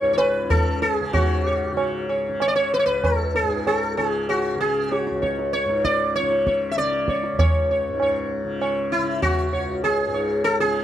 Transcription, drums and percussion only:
0.18 tabla na medium
0.50 tabla tin medium
0.50 tabla ge medium
0.82 tabla te medium
1.14 tabla na medium
1.14 tabla ge medium
1.77 tabla na medium
2.09 tabla na medium
2.40 tabla na medium
3.04 tabla na medium
3.04 tabla ge medium
3.35 tabla te medium
3.67 tabla na medium
3.98 tabla na medium
4.29 tabla na medium
4.92 tabla te medium
5.07 tabla te medium
5.23 tabla ke medium
5.39 tabla te medium
5.54 tabla te medium
5.70 tabla te medium
5.85 tabla ke medium
6.00 tabla te medium
6.16 tabla te medium
6.32 tabla te medium
6.47 tabla ke medium
6.62 tabla te medium
6.77 tabla te medium
6.92 tabla te medium
7.08 tabla ke medium
7.24 tabla te medium
7.39 tabla na loud
7.39 tabla ge medium
8.00 tabla na medium
8.62 tabla na medium
9.23 tabla na medium
9.23 tabla ge medium
9.84 tabla na medium
10.44 tabla te medium
10.75 tabla te medium

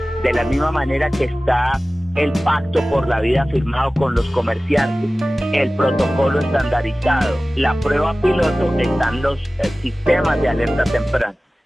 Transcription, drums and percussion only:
0.33 open hi-hat soft
0.52 kick soft
0.52 open hi-hat soft
1.13 snare medium
1.13 closed hi-hat medium
1.74 kick soft
1.74 open hi-hat soft
2.35 snare medium
2.35 closed hi-hat medium
2.76 open hi-hat soft
2.95 high tom soft
3.35 high tom medium
3.55 high tom medium
3.96 high tom medium
4.16 kick medium
4.16 crash medium
4.77 kick soft
4.77 snare medium
4.77 hi-hat pedal medium
4.77 ride medium
5.19 ride soft
5.38 kick soft
5.38 ride medium
5.99 kick soft
5.99 snare medium
5.99 hi-hat pedal soft
5.99 ride medium
6.41 ride soft
6.60 kick soft
6.60 ride soft
7.02 ride soft
7.21 kick soft
7.21 snare medium
7.21 hi-hat pedal soft
7.21 ride medium
7.82 kick soft
7.82 ride medium
8.42 kick soft
8.42 snare medium
8.42 hi-hat pedal soft
8.42 ride medium
8.84 ride soft
9.03 kick soft
9.03 ride medium
9.45 ride soft
9.63 kick soft
9.63 snare medium
9.63 hi-hat pedal medium
9.63 ride medium
10.25 kick soft
10.25 ride medium
10.67 ride soft
10.86 kick soft
10.86 snare medium
10.86 hi-hat pedal medium
10.86 ride medium
11.06 snare soft

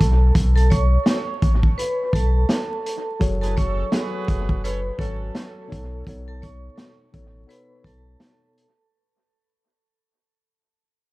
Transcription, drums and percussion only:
0.01 kick medium
0.01 closed hi-hat medium
0.35 kick loud
0.35 closed hi-hat medium
0.57 closed hi-hat medium
0.71 kick medium
0.71 closed hi-hat medium
1.06 snare loud
1.06 snare medium
1.06 closed hi-hat loud
1.42 kick loud
1.42 closed hi-hat medium
1.63 kick loud
1.79 closed hi-hat loud
2.13 kick medium
2.13 closed hi-hat medium
2.49 snare loud
2.49 closed hi-hat loud
2.86 closed hi-hat medium
3.21 kick loud
3.21 closed hi-hat medium
3.43 closed hi-hat medium
3.57 kick medium
3.57 closed hi-hat medium
3.92 snare loud
3.92 closed hi-hat loud
4.28 kick loud
4.28 closed hi-hat medium
4.49 kick loud
4.65 closed hi-hat loud
4.99 kick medium
4.99 closed hi-hat medium
5.35 snare loud
5.35 closed hi-hat loud
5.72 kick medium
5.72 closed hi-hat medium
6.07 kick loud
6.07 closed hi-hat medium
6.43 kick medium
6.43 closed hi-hat medium
6.78 snare loud
6.78 snare medium
6.78 closed hi-hat loud
7.14 kick loud
7.14 closed hi-hat medium
7.50 closed hi-hat loud
7.84 kick medium
7.84 closed hi-hat medium
8.20 snare loud
8.20 closed hi-hat loud
8.58 closed hi-hat medium

